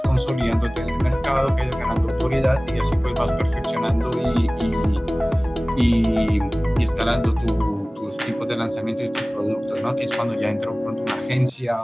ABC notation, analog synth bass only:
X:1
M:4/4
L:1/16
Q:1/4=125
K:Ebphr
V:1 name="Analog synth bass" clef=bass
E,,, z2 E,,, z2 E,,,2 z E,,,2 z2 E,,,2 z | B,,,2 z E,,, z2 ^G,,,2 z _G,,,2 z2 E,,, z2 | E,,, z2 E,,, z2 E,,,2 z E,,,2 z2 E,,,2 z | B,,,2 z E,,, z2 ^G,,,2 z _G,,,2 z2 B,,,2 z |
z16 | z16 |]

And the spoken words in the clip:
consolidándote en el mercado, que vayas ganando autoridad y así pues vas perfeccionando y, y, y, escalando tu, tus tipos de lanzamiento y tus productos, ¿no? Que es cuando ya entra pronto una agencia